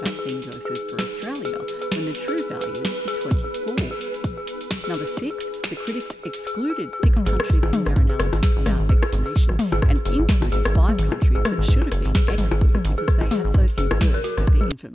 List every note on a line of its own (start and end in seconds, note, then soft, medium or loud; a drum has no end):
0.00 6.57 D#4 medium
0.00 6.57 G#4 medium
0.00 6.57 B4 medium
0.00 6.57 G#5 medium
0.05 snare medium
0.05 closed hi-hat medium
0.19 0.21 G#4 medium
0.29 open hi-hat medium
0.42 closed hi-hat soft
0.52 closed hi-hat medium
0.65 0.70 G#4 medium
0.75 open hi-hat medium
0.89 closed hi-hat soft
0.98 1.01 G#4 medium
0.98 snare loud
0.98 closed hi-hat medium
1.22 open hi-hat medium
1.35 closed hi-hat soft
1.45 1.51 G#4 loud
1.45 closed hi-hat medium
1.68 open hi-hat medium
1.82 1.84 G#4 medium
1.82 closed hi-hat soft
1.92 snare medium
1.92 closed hi-hat medium
2.15 open hi-hat medium
2.28 2.32 G#4 loud
2.28 closed hi-hat soft
2.38 closed hi-hat medium
2.61 2.64 G#4 medium
2.61 open hi-hat loud
2.75 closed hi-hat soft
2.85 snare loud
2.85 closed hi-hat medium
3.08 3.13 G#4 loud
3.08 open hi-hat medium
3.21 closed hi-hat soft
3.31 kick loud
3.31 closed hi-hat medium
3.44 3.46 G#4 medium
3.54 open hi-hat medium
3.68 closed hi-hat soft
3.78 kick loud
3.78 snare medium
3.78 closed hi-hat medium
3.91 3.95 G#4 medium
4.01 open hi-hat loud
4.14 closed hi-hat soft
4.24 kick loud
4.24 closed hi-hat medium
4.37 4.39 G#4 medium
4.47 open hi-hat loud
4.61 closed hi-hat soft
4.71 kick loud
4.71 snare medium
4.71 closed hi-hat medium
4.84 4.88 G#4 loud
4.94 open hi-hat medium
5.07 closed hi-hat soft
5.17 kick loud
5.17 closed hi-hat soft
5.30 5.32 G#4 medium
5.40 open hi-hat medium
5.54 open hi-hat soft
5.64 kick loud
5.64 snare medium
5.64 closed hi-hat medium
5.77 5.79 G#4 medium
5.87 open hi-hat medium
6.00 closed hi-hat soft
6.10 kick loud
6.10 closed hi-hat medium
6.23 6.25 G#4 medium
6.34 open hi-hat loud
6.47 6.49 G#4 medium
6.47 closed hi-hat soft
6.70 6.72 G#4 medium
6.93 6.95 G#4 medium
7.03 kick loud
7.03 cross-stick soft
7.17 mid tom medium
7.26 7.37 G#1 medium
7.26 7.32 G#4 loud
7.26 open hi-hat medium
7.40 cross-stick medium
7.50 kick loud
7.50 closed hi-hat soft
7.63 7.71 G#1 loud
7.63 7.65 G#4 medium
7.63 percussion blips medium
7.73 mid tom loud
7.73 open hi-hat medium
7.86 7.94 G#1 medium
7.86 cross-stick soft
7.96 8.07 G#2 medium
7.96 kick loud
7.96 closed hi-hat soft
8.09 8.14 G#4 loud
8.20 8.30 F#1 medium
8.20 cross-stick medium
8.20 open hi-hat medium
8.33 8.41 G#1 loud
8.33 closed hi-hat soft
8.33 percussion blips medium
8.43 8.45 G#4 medium
8.43 kick loud
8.43 snare loud
8.56 8.64 G#1 medium
8.66 8.77 G#1 medium
8.66 cross-stick soft
8.66 mid tom medium
8.66 open hi-hat medium
8.79 8.97 G#1 medium
8.89 8.95 G#4 loud
8.89 kick loud
9.03 cross-stick medium
9.03 percussion blips medium
9.12 9.23 G#1 medium
9.12 open hi-hat loud
9.26 9.28 G#4 medium
9.36 kick loud
9.36 closed hi-hat soft
9.49 9.57 G#1 loud
9.49 cross-stick soft
9.59 mid tom loud
9.59 open hi-hat loud
9.72 9.80 G#1 loud
9.72 9.77 G#4 loud
9.72 percussion blips medium
9.82 9.93 G#2 medium
9.82 kick loud
9.82 cross-stick medium
9.96 closed hi-hat soft
10.05 10.16 F#1 medium
10.05 10.08 G#4 medium
10.05 open hi-hat medium
10.19 10.27 G#1 loud
10.29 kick loud
10.29 cross-stick soft
10.29 snare loud
10.29 mid tom loud
10.42 10.50 G#1 medium
10.42 closed hi-hat soft
10.42 percussion blips medium
10.52 10.63 G#1 medium
10.52 10.58 G#4 loud
10.52 open hi-hat medium
10.65 10.83 G#1 medium
10.65 cross-stick medium
10.65 closed hi-hat soft
10.75 kick loud
10.89 10.91 G#4 medium
10.89 mid tom medium
10.99 11.09 G#1 loud
10.99 open hi-hat loud
11.12 cross-stick soft
11.12 percussion blips medium
11.22 kick loud
11.22 closed hi-hat soft
11.35 11.43 G#1 loud
11.35 11.39 G#4 loud
11.45 cross-stick medium
11.45 mid tom medium
11.45 open hi-hat loud
11.58 11.66 G#1 medium
11.68 11.79 G#2 medium
11.68 11.71 G#4 medium
11.68 kick loud
11.68 closed hi-hat soft
11.82 percussion blips medium
11.92 12.02 F#1 medium
11.92 cross-stick soft
11.92 open hi-hat medium
12.05 12.13 G#1 loud
12.05 closed hi-hat soft
12.15 12.20 G#4 loud
12.15 kick loud
12.15 snare loud
12.28 12.36 G#1 medium
12.28 cross-stick medium
12.38 12.49 G#1 medium
12.38 mid tom medium
12.38 open hi-hat loud
12.51 12.69 G#1 medium
12.51 12.53 G#4 medium
12.51 percussion blips medium
12.61 kick loud
12.75 cross-stick soft
12.75 mid tom medium
12.85 12.95 G#1 loud
12.85 open hi-hat loud
12.98 13.02 G#4 loud
13.08 kick loud
13.08 cross-stick medium
13.08 closed hi-hat soft
13.21 13.29 G#1 loud
13.21 percussion blips medium
13.31 13.33 G#4 medium
13.31 mid tom medium
13.31 open hi-hat medium
13.44 13.52 G#1 medium
13.54 13.65 G#2 medium
13.54 kick loud
13.54 cross-stick soft
13.68 closed hi-hat soft
13.78 13.88 F#1 medium
13.78 13.83 G#4 loud
13.78 open hi-hat loud
13.91 13.99 G#1 loud
13.91 cross-stick medium
13.91 percussion blips medium
14.01 kick loud
14.01 snare loud
14.01 mid tom medium
14.14 14.17 A#4 loud
14.14 closed hi-hat soft
14.24 14.26 F#4 medium
14.24 open hi-hat loud
14.37 14.45 G#1 loud
14.37 cross-stick soft
14.37 closed hi-hat soft
14.47 kick loud
14.47 cross-stick soft
14.61 14.65 G#4 medium
14.61 mid tom medium